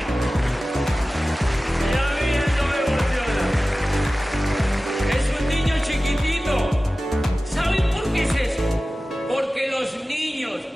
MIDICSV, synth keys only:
0, 0, Header, 1, 2, 480
1, 0, Start_track
1, 0, Tempo, 530973
1, 1274, Time_signature, 4, 2, 24, 8
1, 8505, End_track
2, 0, Start_track
2, 0, Title_t, "Synth keys"
2, 0, Program_c, 0, 88
2, 70, Note_on_c, 0, 62, 79
2, 72, Note_on_c, 0, 71, 78
2, 75, Note_on_c, 0, 73, 94
2, 292, Note_off_c, 0, 62, 0
2, 293, Note_off_c, 0, 71, 0
2, 294, Note_off_c, 0, 73, 0
2, 550, Note_on_c, 0, 62, 86
2, 552, Note_on_c, 0, 71, 75
2, 552, Note_on_c, 0, 74, 72
2, 556, Note_on_c, 0, 73, 93
2, 776, Note_off_c, 0, 74, 0
2, 793, Note_on_c, 0, 81, 76
2, 881, Note_off_c, 0, 62, 0
2, 882, Note_off_c, 0, 71, 0
2, 885, Note_off_c, 0, 73, 0
2, 1239, Note_off_c, 0, 81, 0
2, 1268, Note_on_c, 0, 64, 83
2, 1270, Note_on_c, 0, 67, 80
2, 1271, Note_on_c, 0, 74, 98
2, 1435, Note_off_c, 0, 64, 0
2, 1437, Note_off_c, 0, 67, 0
2, 1437, Note_off_c, 0, 74, 0
2, 1629, Note_on_c, 0, 64, 85
2, 1630, Note_on_c, 0, 67, 76
2, 1632, Note_on_c, 0, 74, 92
2, 1796, Note_off_c, 0, 64, 0
2, 1797, Note_off_c, 0, 67, 0
2, 1798, Note_off_c, 0, 74, 0
2, 1988, Note_on_c, 0, 64, 85
2, 1991, Note_on_c, 0, 67, 77
2, 1993, Note_on_c, 0, 74, 89
2, 2211, Note_off_c, 0, 64, 0
2, 2212, Note_off_c, 0, 67, 0
2, 2213, Note_off_c, 0, 74, 0
2, 2467, Note_on_c, 0, 64, 88
2, 2470, Note_on_c, 0, 67, 80
2, 2472, Note_on_c, 0, 74, 95
2, 2800, Note_off_c, 0, 64, 0
2, 2801, Note_off_c, 0, 67, 0
2, 2802, Note_off_c, 0, 74, 0
2, 2950, Note_on_c, 0, 62, 90
2, 2953, Note_on_c, 0, 67, 79
2, 2955, Note_on_c, 0, 71, 101
2, 3432, Note_off_c, 0, 62, 0
2, 3433, Note_off_c, 0, 67, 0
2, 3434, Note_off_c, 0, 71, 0
2, 3551, Note_on_c, 0, 62, 89
2, 3552, Note_on_c, 0, 67, 79
2, 3554, Note_on_c, 0, 71, 97
2, 3717, Note_off_c, 0, 62, 0
2, 3718, Note_off_c, 0, 67, 0
2, 3719, Note_off_c, 0, 71, 0
2, 3912, Note_on_c, 0, 62, 87
2, 3913, Note_on_c, 0, 67, 81
2, 3917, Note_on_c, 0, 71, 92
2, 4132, Note_off_c, 0, 62, 0
2, 4133, Note_off_c, 0, 67, 0
2, 4135, Note_off_c, 0, 71, 0
2, 4389, Note_on_c, 0, 62, 90
2, 4390, Note_on_c, 0, 67, 77
2, 4393, Note_on_c, 0, 71, 98
2, 4721, Note_off_c, 0, 62, 0
2, 4722, Note_off_c, 0, 67, 0
2, 4723, Note_off_c, 0, 71, 0
2, 4870, Note_on_c, 0, 62, 89
2, 4874, Note_on_c, 0, 66, 81
2, 4875, Note_on_c, 0, 73, 99
2, 5352, Note_off_c, 0, 62, 0
2, 5354, Note_off_c, 0, 66, 0
2, 5354, Note_off_c, 0, 73, 0
2, 5471, Note_on_c, 0, 62, 85
2, 5473, Note_on_c, 0, 66, 80
2, 5475, Note_on_c, 0, 74, 94
2, 5637, Note_off_c, 0, 62, 0
2, 5638, Note_off_c, 0, 66, 0
2, 5639, Note_off_c, 0, 74, 0
2, 5829, Note_on_c, 0, 62, 89
2, 5832, Note_on_c, 0, 66, 79
2, 5835, Note_on_c, 0, 73, 94
2, 6051, Note_off_c, 0, 62, 0
2, 6053, Note_off_c, 0, 66, 0
2, 6054, Note_off_c, 0, 73, 0
2, 6310, Note_on_c, 0, 62, 86
2, 6312, Note_on_c, 0, 66, 78
2, 6315, Note_on_c, 0, 69, 97
2, 6642, Note_off_c, 0, 62, 0
2, 6642, Note_off_c, 0, 66, 0
2, 6644, Note_off_c, 0, 69, 0
2, 7030, Note_on_c, 0, 64, 87
2, 7033, Note_on_c, 0, 69, 79
2, 7034, Note_on_c, 0, 73, 99
2, 7196, Note_off_c, 0, 64, 0
2, 7198, Note_off_c, 0, 69, 0
2, 7199, Note_off_c, 0, 73, 0
2, 7393, Note_on_c, 0, 64, 85
2, 7396, Note_on_c, 0, 69, 81
2, 7396, Note_on_c, 0, 73, 94
2, 7558, Note_off_c, 0, 64, 0
2, 7560, Note_off_c, 0, 69, 0
2, 7560, Note_off_c, 0, 73, 0
2, 7753, Note_on_c, 0, 64, 86
2, 7756, Note_on_c, 0, 69, 81
2, 7758, Note_on_c, 0, 73, 94
2, 7973, Note_off_c, 0, 64, 0
2, 7975, Note_off_c, 0, 69, 0
2, 7976, Note_off_c, 0, 73, 0
2, 8231, Note_on_c, 0, 64, 84
2, 8233, Note_on_c, 0, 69, 81
2, 8234, Note_on_c, 0, 73, 100
2, 8505, Note_off_c, 0, 64, 0
2, 8505, Note_off_c, 0, 69, 0
2, 8505, Note_off_c, 0, 73, 0
2, 8505, End_track
0, 0, End_of_file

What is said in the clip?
Y a mí eso me emociona. Es un niño chiquitito. ¿Saben por qué es eso? Porque los niños,